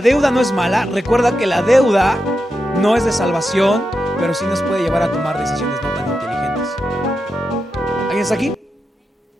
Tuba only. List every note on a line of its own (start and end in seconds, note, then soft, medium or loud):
0.12 0.38 E1 medium
0.59 0.85 B1 medium
1.07 1.33 B1 medium
1.53 1.80 G#1 loud
2.01 2.27 G1 loud
2.50 2.76 D2 medium
2.97 3.23 F#1 loud
3.45 3.71 F#1 medium
3.92 4.18 G1 medium
4.40 4.66 F#2 medium
4.87 5.13 B1 loud
5.35 5.61 D2 loud
5.84 6.10 G1 loud
6.32 6.58 D2 medium
6.80 7.06 F#1 loud
7.28 7.53 F#1 medium
7.75 8.01 E1 loud
8.23 8.48 A#1 medium